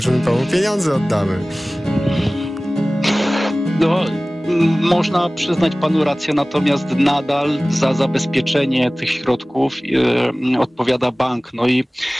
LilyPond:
\new Staff \with { instrumentName = "Steel-string acoustic guitar" } { \time 6/8 \key e \major \tempo 4. = 62 <e gis b dis' gis'>8 <gis b dis' gis'>16 <b dis' gis'>8 <b dis' gis'>16 <e gis b dis' gis'>8 <gis b dis' gis'>16 <b dis' gis'>8 <b dis' gis'>16 | <cis e gis cis' dis' gis'>8 <gis cis' dis' gis'>16 <gis cis' dis' gis'>8 <gis cis' dis' gis'>16 <cis e gis cis' dis' gis'>8 <gis cis' dis' gis'>16 <gis cis' dis' gis'>8 <gis cis' dis' gis'>16 | <e gis b dis' gis'>8 <gis b dis' gis'>16 <b dis' gis'>8 <b dis' gis'>16 <e gis b dis' gis'>8 <gis b dis' gis'>16 <b dis' gis'>8 <b dis' gis'>16 | <dis fis b dis' gis'>8 <fis b dis' gis'>16 <b dis' gis'>8 <b dis' gis'>16 <dis fis b dis' gis'>8 <fis b dis' gis'>16 <b dis' gis'>8 <b dis' gis'>16 |
<e gis b dis' gis'>2.~ | <e gis b dis' gis'>2. | }